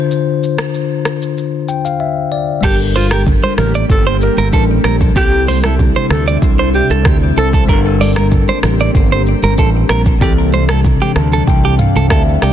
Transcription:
Already playing: D3 D4 F4 C5
0.11 shaker
0.43 shaker
0.58 cross-stick, shaker
0.74 shaker
1.05 cross-stick, shaker
1.22 shaker
1.38 shaker
1.69 G5, shaker
1.85 F5, shaker
2.00 E5
2.32 D5
2.61 G1 G3 A#3 D4 G4 A4, kick, crash, shaker
2.66 A#4
2.96 F4 C5, open hi-hat, high conga, shaker
3.11 G4 A#4, cross-stick, high conga, shaker
3.27 kick, low conga, shaker
3.43 C5, high conga
3.58 A1 A#4, cross-stick, low conga, shaker
3.75 D5, shaker
3.89 G1 A4, kick, shaker
4.07 C5
4.21 A#4, shaker
4.37 G1 A#4, high conga, shaker
4.52 A1 G3 D4 A4 A#4, kick, shaker
4.84 A#1 A#4, cross-stick, high conga, shaker
5.01 kick, shaker
5.13 C2 C3 G3 C4 D4 E4 G4, kick, shaker
5.18 A4
5.48 C5, open hi-hat, high conga, shaker
5.64 E4 A4, cross-stick, high conga, shaker
5.79 kick, low conga, shaker
5.96 C5, high conga
6.10 D2 A4, cross-stick, low conga, shaker
6.28 D5, shaker
6.42 C2, kick, shaker
6.59 C5
6.74 G4, shaker
6.90 C2 A4, high conga, shaker
7.05 D2 G4, kick, cross-stick, shaker
7.36 C2 C3 C4 E4 A4 C5, high conga, shaker
7.53 A4, kick, shaker
7.66 G1 G3 A#3 D4 G4 A4 A#4, kick, shaker
7.71 A#4
8.01 D5, open hi-hat, high conga, shaker
8.16 A#4, cross-stick, high conga, shaker
8.32 kick, low conga, shaker
8.48 C5, high conga
8.63 A1, cross-stick, low conga, shaker
8.80 D5, shaker
8.95 G1, kick, shaker
9.12 C5
9.26 shaker
9.43 G1 A#4, high conga, shaker
9.58 A1 A4, kick, shaker
9.89 A#1 A#4, cross-stick, high conga, shaker
10.06 kick, shaker
10.19 C2 C3 E3 G3 C4 D4 G4, kick, shaker
10.24 A4
10.53 C5, high conga, shaker
10.69 A4, cross-stick, high conga, shaker
10.84 kick, low conga, shaker
11.01 G4, high conga
11.16 D2 A5, cross-stick, low conga, shaker
11.33 A4, shaker
11.47 C2 G5, kick, shaker
11.65 G4
11.79 F5, mid tom, shaker
11.95 C2 A4, high conga, shaker
12.10 D2 A4 E5, kick, cross-stick, shaker
12.42 C2 G4 D5, cross-stick, high conga, shaker

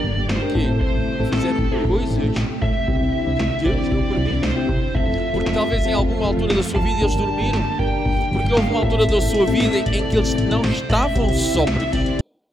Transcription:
Already playing: D3 A#3 G4 D5
0.04 G1
0.16 G1
0.29 G1 C5, snare
0.42 D4 G4 A#4
0.55 A2 C3 A3 C4 E4 G4 A4, kick
0.81 C5, kick
0.94 A1
1.20 A1 C4 E4 A4
1.33 A1 A4, snare
1.59 A1, kick
1.72 C4 E4 A4
1.85 A1, kick
2.10 A1
2.23 A1
2.36 A1, snare
2.62 A2 E5, kick
2.88 C2 D3 C4 E4 G4, kick
3.01 C2
3.27 C2
3.39 C2, snare
3.65 C2 C4 E4 G4 D5, kick
3.92 C2, kick
4.17 C2
4.30 C2
4.43 C2 C5, snare
4.56 C4 E4 G4
4.69 C3, kick
4.95 F1 F3 A3 C4 F4 A4 E5, kick
5.08 F1
5.34 F1 C4 F4 A4
5.46 F1 E5, snare
5.72 F1, kick
5.85 C4 F4 A4
5.99 F1, kick
6.24 F1
6.37 F1
6.50 F1, snare
6.76 F2 A5, kick
7.02 G1 D3 A#3 D4 G4 A#4, kick
7.15 G1
7.41 G1
7.53 G1, snare
7.79 G1 D4 G4 A#4 G5, kick
8.06 G1, kick
8.31 G1
8.44 G1
8.57 G1 F5, snare
8.70 D4 G4 A#4
8.83 A2 C3 A3 C4 E4 G4 A4 E5, kick
9.09 kick, closed hi-hat
9.22 A1, closed hi-hat
9.34 closed hi-hat
9.47 A1 C4 E4 A4, closed hi-hat
9.60 A1, snare, closed hi-hat
9.73 closed hi-hat
9.86 A1 D5, kick, closed hi-hat
9.99 C4 E4 A4, closed hi-hat
10.12 A1, kick, closed hi-hat
10.25 closed hi-hat
10.38 A1, closed hi-hat
10.51 A1, closed hi-hat
10.64 A1 C5, snare, closed hi-hat
10.77 closed hi-hat
10.90 A2 E5, kick, closed hi-hat
11.02 closed hi-hat
11.16 C2 D3 C4 E4 G4, kick, closed hi-hat
11.29 C2, closed hi-hat
11.41 closed hi-hat
11.54 C2, closed hi-hat
11.67 C2, snare, closed hi-hat
11.80 closed hi-hat
11.93 C2 C4 E4 G4 D5, kick, closed hi-hat
12.06 closed hi-hat

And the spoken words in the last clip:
Porquê? Porque fizeram coisas que Deus não permite. Porque talvez em alguma altura da sua vida eles dormiram. Porque houve uma altura da sua vida em que eles não estavam sóbrios.